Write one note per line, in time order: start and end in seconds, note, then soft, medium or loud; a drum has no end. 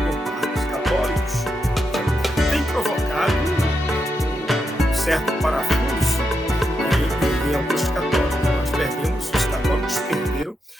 0.00 0.17 G1 loud
0.00 0.11 G3 loud
0.00 2.34 G3 medium
0.00 2.33 B3 medium
0.00 0.11 D4 medium
0.00 0.11 F#4 medium
0.00 0.33 F#4 medium
0.00 2.34 F#4 medium
0.00 0.56 A4 loud
0.00 0.12 B4 loud
0.00 0.26 B4 medium
0.11 shaker soft
0.26 0.63 G4 medium
0.26 0.86 B4 medium
0.26 shaker medium
0.42 0.83 G3 medium
0.42 0.83 D4 medium
0.42 0.83 F#4 medium
0.42 0.83 B4 medium
0.42 cross-stick loud
0.42 shaker medium
0.56 0.93 F#4 medium
0.56 1.47 A4 medium
0.56 kick medium
0.56 shaker medium
0.73 shaker medium
0.85 1.18 G1 loud
0.85 1.14 G3 medium
0.85 1.14 D4 medium
0.85 1.14 F#4 medium
0.85 1.04 G4 medium
0.85 1.14 B4 medium
0.85 1.04 B4 medium
0.85 cross-stick medium
0.85 clap medium
0.85 shaker medium
1.04 1.54 G4 medium
1.04 2.07 B4 medium
1.04 shaker medium
1.16 1.58 A1 medium
1.16 kick loud
1.16 shaker medium
1.34 mid tom loud
1.34 shaker medium
1.46 1.95 F#4 medium
1.46 1.95 A4 medium
1.46 cross-stick medium
1.46 shaker medium
1.63 1.75 G1 loud
1.63 mid tom medium
1.63 shaker medium
1.77 kick medium
1.77 snare medium
1.77 shaker medium
1.93 2.06 G3 medium
1.93 2.06 D4 medium
1.93 2.06 F#4 medium
1.93 2.14 F#4 medium
1.93 2.68 A4 medium
1.93 2.06 B4 medium
1.93 snare medium
1.93 shaker medium
2.07 2.33 C#2 medium
2.07 2.56 G4 medium
2.07 2.55 B4 medium
2.07 mid tom medium
2.07 shaker medium
2.25 snare medium
2.25 shaker medium
2.37 2.79 D2 loud
2.37 2.51 D3 loud
2.37 4.77 D3 medium
2.37 2.51 F#3 loud
2.37 2.81 A3 loud
2.37 2.51 A3 loud
2.37 7.18 A3 medium
2.37 2.81 D4 medium
2.37 2.51 F#4 loud
2.37 4.77 F#4 medium
2.37 2.81 F#4 medium
2.37 2.81 D5 loud
2.37 kick loud
2.37 crash loud
2.37 shaker medium
2.55 2.75 G4 medium
2.55 3.46 B4 medium
2.68 3.17 F#4 medium
2.68 3.16 A4 medium
2.68 shaker medium
2.85 2.95 F#3 medium
2.85 3.25 A3 medium
2.85 2.95 A3 medium
2.85 3.25 D4 medium
2.85 2.95 D4 medium
2.85 3.25 F#4 medium
2.85 2.95 A4 medium
2.85 3.25 D5 medium
2.85 cross-stick loud
2.85 shaker medium
2.98 kick medium
2.98 shaker medium
3.15 3.26 F#3 medium
3.15 3.26 A3 medium
3.15 3.26 D4 medium
3.15 3.53 F#4 medium
3.15 3.26 A4 medium
3.15 3.89 A4 medium
3.28 3.54 E2 loud
3.28 3.56 A3 medium
3.28 3.42 B3 medium
3.28 3.56 D4 medium
3.28 3.57 F#4 medium
3.28 3.42 G4 medium
3.28 3.42 B4 medium
3.28 3.57 D5 medium
3.28 kick loud
3.28 cross-stick medium
3.28 clap medium
3.28 shaker medium
3.46 3.96 G4 medium
3.46 4.50 B4 medium
3.46 shaker medium
3.58 4.00 D2 loud
3.58 3.73 F#3 medium
3.58 3.73 A3 medium
3.58 3.73 D4 medium
3.58 3.73 A4 loud
3.58 mid tom medium
3.58 shaker medium
3.89 4.03 D3 medium
3.89 4.03 F#3 medium
3.89 4.03 A3 medium
3.89 4.03 F#4 loud
3.89 4.57 F#4 medium
3.89 5.11 A4 medium
3.89 cross-stick medium
3.89 shaker medium
4.06 shaker medium
4.19 kick medium
4.19 shaker medium
4.49 4.60 D3 medium
4.49 4.60 F#3 medium
4.49 4.66 A3 medium
4.49 4.60 A3 medium
4.49 4.66 D4 medium
4.49 4.60 F#4 loud
4.49 4.66 F#4 medium
4.49 4.98 G4 medium
4.49 4.98 B4 medium
4.49 4.66 D5 medium
4.49 cross-stick loud
4.49 clap loud
4.49 mid tom loud
4.49 shaker medium
4.67 shaker medium
4.80 5.21 A1 loud
4.80 9.30 E3 medium
4.80 4.96 A3 medium
4.80 4.96 C#4 medium
4.80 4.96 E4 medium
4.80 7.20 E4 medium
4.80 4.96 C#5 loud
4.80 kick loud
4.80 shaker medium
4.98 5.18 G4 medium
4.98 5.89 B4 medium
5.11 5.59 F#4 medium
5.11 5.58 A4 medium
5.11 shaker medium
5.27 5.67 A3 medium
5.27 5.68 C#4 medium
5.27 5.68 E4 medium
5.27 5.68 C#5 medium
5.27 cross-stick loud
5.27 shaker medium
5.41 kick loud
5.41 shaker medium
5.59 5.96 F#4 medium
5.59 6.20 A4 medium
5.70 5.97 A1 medium
5.70 5.99 A3 medium
5.70 5.99 C#4 medium
5.70 5.99 E4 medium
5.70 5.99 C#5 medium
5.70 kick loud
5.70 cross-stick medium
5.70 clap medium
5.70 shaker medium
5.89 6.56 G4 medium
5.89 6.80 B4 medium
5.89 shaker medium
6.01 6.42 B1 loud
6.01 mid tom loud
6.01 shaker medium
6.19 6.49 A4 medium
6.19 7.34 C#5 medium
6.31 cross-stick medium
6.31 shaker medium
6.48 6.60 A1 loud
6.48 6.87 F#4 medium
6.48 7.10 A4 medium
6.48 shaker medium
6.62 kick medium
6.62 cross-stick loud
6.62 shaker medium
6.79 6.91 A3 medium
6.79 6.91 C#4 medium
6.79 6.91 E4 medium
6.79 7.17 G4 medium
6.79 7.40 B4 medium
6.79 6.91 C#5 medium
6.92 7.18 A1 medium
6.92 kick loud
6.92 cross-stick loud
6.92 clap loud
6.92 mid tom loud
6.92 shaker medium
7.10 7.47 F#4 medium
7.10 7.53 A4 medium
7.10 shaker medium
7.22 7.64 B1 loud
7.22 7.36 D3 loud
7.22 7.36 F#3 loud
7.22 7.66 B3 loud
7.22 10.43 B3 medium
7.22 7.36 C#4 loud
7.22 7.66 D4 medium
7.22 9.32 D4 medium
7.22 7.66 F#4 medium
7.22 7.36 F#4 loud
7.22 7.66 C#5 loud
7.22 kick loud
7.22 shaker medium
7.41 7.60 G4 medium
7.41 8.31 B4 medium
7.53 8.02 F#4 medium
7.53 8.01 A4 medium
7.53 shaker medium
7.70 7.80 A3 medium
7.70 8.10 B3 medium
7.70 8.10 D4 medium
7.70 7.80 F#4 medium
7.70 8.10 F#4 medium
7.70 7.80 A4 medium
7.70 8.10 C#5 medium
7.70 cross-stick loud
7.70 shaker medium
7.83 kick loud
7.83 shaker medium
8.00 8.10 A3 medium
8.00 8.10 F#4 medium
8.00 8.38 F#4 medium
8.00 8.10 A4 medium
8.00 8.74 A4 medium
8.13 8.39 C#2 medium
8.13 8.27 F#3 medium
8.13 8.41 B3 medium
8.13 8.27 B3 medium
8.13 8.41 D4 medium
8.13 8.27 D4 medium
8.13 8.41 F#4 medium
8.13 8.27 B4 medium
8.13 8.41 C#5 medium
8.13 kick medium
8.13 cross-stick medium
8.13 clap medium
8.13 shaker medium
8.31 8.81 G4 medium
8.31 9.35 B4 medium
8.31 shaker medium
8.43 8.85 B1 loud
8.43 8.57 F#3 medium
8.43 8.57 C#4 medium
8.43 8.57 D4 medium
8.43 8.57 C#5 medium
8.43 mid tom medium
8.43 shaker medium
8.74 8.88 A3 medium
8.74 8.88 F#4 medium
8.74 9.42 F#4 medium
8.74 8.88 A4 loud
8.74 9.95 A4 medium
8.74 cross-stick medium
8.74 shaker medium
8.91 shaker medium
9.04 kick medium
9.04 shaker medium
9.34 9.87 G1 loud
9.34 9.45 D3 medium
9.34 9.51 G3 medium
9.34 9.45 G3 medium
9.34 10.43 G3 medium
9.34 9.45 B3 medium
9.34 9.51 D4 medium
9.34 9.51 F#4 medium
9.34 10.43 F#4 medium
9.34 9.45 G4 loud
9.34 9.83 G4 medium
9.34 9.51 B4 medium
9.34 9.83 B4 medium
9.34 cross-stick loud
9.34 clap loud
9.34 mid tom loud
9.34 shaker medium
9.52 shaker medium
9.64 9.81 G3 medium
9.64 9.81 D4 medium
9.64 9.81 F#4 medium
9.64 9.81 B4 loud
9.64 kick loud
9.64 shaker medium
9.83 10.02 G4 medium
9.83 10.43 B4 medium
9.95 10.43 F#4 medium
9.95 10.43 A4 medium
9.95 open hi-hat medium
9.95 shaker medium
10.12 10.43 G3 medium
10.12 10.43 D4 medium
10.12 10.43 F#4 medium
10.12 10.43 B4 medium
10.12 cross-stick loud
10.12 shaker medium
10.25 kick medium
10.25 shaker medium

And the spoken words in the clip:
por parte dos católicos, né, tem provocado um certo parafuso em, em, em, alguns católicos. Nós perdemos, os católicos perderam